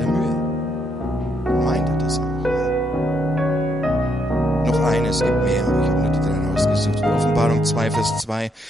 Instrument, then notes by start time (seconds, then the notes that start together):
grand piano
Already playing: D#2 D#5
0.05 F3 A#3 D#4 G4
1.00 B1
1.46 D#3 B3 C#4 F#4
2.45 B4
2.93 D#3 B3 C#4 F#4
3.37 C#5
3.83 B1 D#5
4.30 D#3 A#3 C#4 F#4
4.72 A#4
5.21 B1 B4
5.66 D#3 B3 C#4 F#4
6.56 G#2 D#5
7.03 D#3 B3 D#4 G#4 F5
7.94 A#5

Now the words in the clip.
er Mühe. Dann meint er das auch. Ja. Noch eine, es gibt mehr, aber ich habe nur die drei rausgesucht. In Offenbarung 2, Vers 2,